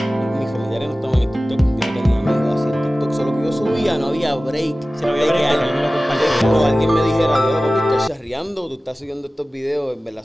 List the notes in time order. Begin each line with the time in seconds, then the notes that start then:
Already playing: A2 G3 A3 C4 E4 G4 C5 F5 A5
1.13 kick
1.34 C4
1.59 kick
1.81 G3 C4 E4, finger snap
2.05 kick
2.25 D3 A3 F4 C5 E5
2.73 D3
3.19 C4
3.65 C4 F4 A4
4.57 reverse cymbal
5.04 F4 D5
5.29 C5 E5
5.50 C4 F4 A4 D5 F5
5.96 D5
6.21 A4 C5
6.40 A2 A3 E4 G4 C5 E5 A5, impact
6.44 B4
6.51 C5
6.89 D6
7.35 E6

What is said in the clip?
mis familiares no estaban en TikTok, yo no tenía amigos así en TikTok, solo que yo subía, Ya. no había break. Sí, no había de break que al- alguien lo de- compartiera. o alguien me dijera, diablo papi, estás charreando, tú estás subiendo estos videos, en verdad